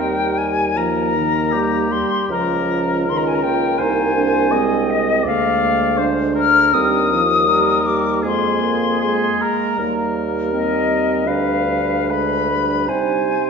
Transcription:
Already playing: bassoon D#2, clarinet C4, oboe A#4
0.00 french horn G3, flute G5
0.38 flute G#5
0.75 french horn F3, clarinet A#3, oboe A#4, flute A#5
1.15 french horn D#3
1.51 french horn G3, oboe G4
1.92 french horn G3, flute C6
2.29 bassoon C#2, french horn F3, clarinet C#4, oboe A#4, flute A#5
3.05 french horn D#3, clarinet F4, oboe A#4, flute C6
3.17 flute A#5
3.28 flute G#5
3.35 flute A#5
3.43 french horn A#3, flute G5
3.78 bassoon C2, clarinet D#4, oboe C5, flute G#5
4.16 clarinet D4
4.51 french horn G#3, clarinet C4, oboe D#5
4.90 flute D#5
5.24 bassoon D2, french horn G#3, clarinet A#3, oboe D5, flute F5
5.97 clarinet D4, oboe C5
6.35 oboe A#4, flute F6
6.73 bassoon D#2, french horn G3, clarinet C4, flute D#6
7.11 french horn F3
7.46 french horn G3, clarinet A#3, oboe A#4
7.85 french horn G3, flute D6
8.22 bassoon F2, french horn G#3, oboe G#4, flute C6
8.62 french horn A#3
9.01 french horn G#3, oboe G#4
9.41 oboe A#4, flute A#5
9.77 bassoon D#2, french horn G3, clarinet A#3, oboe A#4
10.52 french horn G3, clarinet C4, flute D#5
11.25 bassoon D2, clarinet D4, oboe B4, flute F5
11.68 clarinet D4
12.09 french horn G#3, oboe B4, flute B5
12.51 french horn G3
12.88 bassoon C3, clarinet D#4, oboe C5, flute G#5

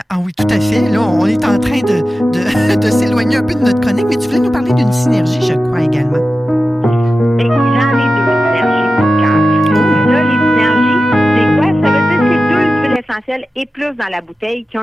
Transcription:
0.39 grand piano G#2
0.75 grand piano B3
1.11 grand piano D#4
1.47 grand piano B3
1.84 grand piano G#4
2.20 grand piano B3
2.54 grand piano G#2
2.91 grand piano B3
3.26 grand piano D#4
3.62 grand piano B3
3.98 grand piano G#4
4.33 grand piano B3
4.69 grand piano B2
5.06 grand piano D#4
5.42 grand piano F#4
5.77 grand piano D#4
6.12 grand piano B4
6.48 grand piano D#4
6.84 grand piano A#2
7.20 grand piano A#3
7.50 oboe D#5
7.56 grand piano C#4, oboe C#5
7.91 grand piano A#3, oboe A#4
8.27 grand piano F#4 D#5
8.45 grand piano E5
8.62 grand piano A#3 F#5, oboe A#4
8.98 grand piano G#2, oboe C#5
9.34 grand piano D#3
9.70 grand piano G#3, oboe B4
10.05 grand piano B3, oboe B4
10.41 grand piano D#4
10.76 grand piano B3
11.12 grand piano G#2, oboe G#4
11.48 grand piano D#3
11.83 grand piano G#3, oboe A#4
12.19 grand piano B3, oboe G#4
12.55 grand piano D#4
12.92 grand piano B3

